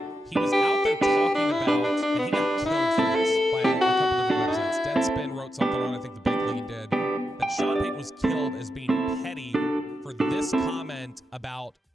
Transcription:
<<
  \new Staff \with { instrumentName = "Clean electric guitar" } { \time 4/4 \key g \major \tempo 4 = 183 r4 <d' g' b'>8 r4. <d' g' b'>8 r8 | r4 <d' g' b'>8 r4. <d' g' b'>8 r8 | r4 <c' e' a'>8 r4. <c' e' a'>8 r8 | r4 <d' fis' a'>8 r4. <c' e' a'>8 r8 |
r4 <b d' g'>8 r4. <b d' g'>8 r8 | r4 <b d' g'>8 r4 g''8 <b d' g' e''>8 d''8 | r4 <c' e' a'>8 r4. <c' e' a'>8 r8 | r4 <d' fis' a'>8 r4. <d' fis' a'>8 r8 |
<c' e' a'>8 r2. r8 | }
  \new Staff \with { instrumentName = "Alto saxophone" } { \time 4/4 \key g \major r4. g'4 a'8 g'4 | d'8 e'8 d'8 d'8 d'8 b8 d'4 | e'4. a'4. g'8 fis'8~ | fis'4. e'2 r8 |
r1 | r1 | r1 | r1 |
r1 | }
>>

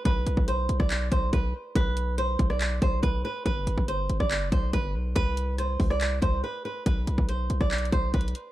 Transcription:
<<
  \new Staff \with { instrumentName = "Nylon-string guitar" } { \time 4/4 \key g \major \tempo 4 = 141 b'4 c''8. d''8. c''8 b'8 r8 | b'4 c''8. d''8. c''8 b'8 b'8 | b'4 c''8. d''8. c''8 b'8 r8 | b'4 c''8. d''8. c''8 b'8 b'8 |
b'4 c''8. d''8. c''8 b'8 r8 | }
  \new Staff \with { instrumentName = "808-style bass" } { \clef bass \time 4/4 \key g \major b,,8 b,,16 b,,8. b,,16 b,,8. b,,8 b,,8 r8 | b,,4. b,,4 b,,8 b,,8 r8 | g,,8 g,,16 g,,8. g,,16 g,,8 fis,,16 b,,8 g,,8 b,,8 | c,4. c,4 c,8 r4 |
b,,8 b,,16 b,,8. b,,16 b,,8. b,,8 b,,8 r8 | }
  \new DrumStaff \with { instrumentName = "Drums" } \drummode { \time 4/4 <hh bd>8 hh16 bd16 hh8 hh16 <bd ss>16 <hc hh>8 <hh bd>8 <hh bd>4 | <hh bd>8 hh8 hh8 <hh bd>16 ss16 <hc hh>8 <hh bd>8 <hh bd>4 | <hh bd>8 hh16 bd16 hh8 hh16 <bd ss>16 <hc hh>8 <hh bd>8 <hh bd>4 | <hh bd>8 hh8 <hh ss>8 <hho bd>16 ss16 <hc hh>8 <hh bd>8 r4 |
<hh bd>8 hh16 bd16 hh8 hh16 <bd ss>16 \tuplet 3/2 { <hc hh>16 hh16 hh16 <hh bd>16 r16 r16 <hh bd>16 hh16 hh16 hh16 r16 r16 } | }
>>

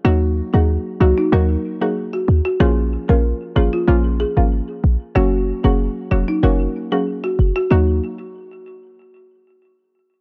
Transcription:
<<
  \new Staff \with { instrumentName = "Marimba" } { \time 4/4 \key ees \minor \tempo 4 = 94 ges'16 r8 aes'16 r8 ges'16 ees'16 bes'16 r8 aes'16 r16 ges'16 r16 ges'16 | aes'16 r8 bes'16 r8 aes'16 f'16 r8 aes'16 r4 r16 | ges'16 r8 aes'16 r8 ges'16 ees'16 bes'16 r8 aes'16 r16 ges'16 r16 ges'16 | ges'8 r2. r8 | }
  \new Staff \with { instrumentName = "Synth pluck" } { \time 4/4 \key ees \minor <ges bes ees' ges'>8. <ges bes ees' ges'>8. <ges bes ees' ges'>8 <ges bes ees' ges'>8. <ges bes ees' ges'>16 r4 | <f bes des' f'>8. <f bes des' f'>16 r8 <f bes des' f'>16 r16 <f bes des' f'>8. <f bes des' f'>16 r4 | <ges bes des' ges'>8. <ges bes des' ges'>8. <ges bes des' ges'>8 <ges bes des' ges'>8. <ges bes des' ges'>16 r4 | <ges bes ees' ges'>8 r2. r8 | }
  \new Staff \with { instrumentName = "808-style bass" } { \clef bass \time 4/4 \key ees \minor ees,8. ees,8 r16 des,16 r16 ees,8 r4 ees,16 r16 | bes,,8. bes,,8 r16 aes,,16 r16 bes,,8. aes,,8 r16 bes,,16 r16 | ges,,8. ges,,8 r16 f,,16 r16 ges,,8 r4 ges,,16 r16 | ees,8 r2. r8 | }
>>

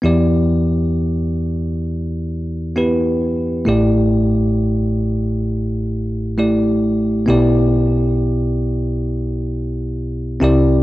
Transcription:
<<
  \new Staff \with { instrumentName = "Tine electric piano" } { \time 4/4 \key e \minor \tempo 4 = 67 <b e' g' d''>2. <b e' g' b'>4 | <a e' g' d''>2. <a e' g' d''>4 | <b e' g' d''>2.~ <b e' g' d''>8 <c' e' g' d''>8 | }
  \new Staff \with { instrumentName = "Tine electric piano" } { \clef bass \time 4/4 \key e \minor <e, e>1 | <a,, a,>1 | <b,, b,>2.~ <b,, b,>8 <c, c>8 | }
>>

